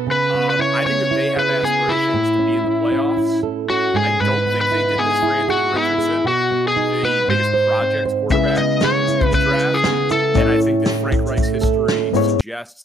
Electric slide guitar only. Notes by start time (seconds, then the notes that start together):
0.11 B4
0.50 B4
0.62 C#5
0.86 C#5
1.39 B4
1.65 G#4
1.89 E4
3.70 F#4
3.96 G#4
4.20 B4
4.61 B4
4.99 G#4
5.51 F#4
5.76 E4
6.28 F#4
6.68 G#4
7.05 B4
7.30 C5
8.32 E5
8.58 D#5
8.84 C#5
9.35 B4
9.74 G#4
10.12 A4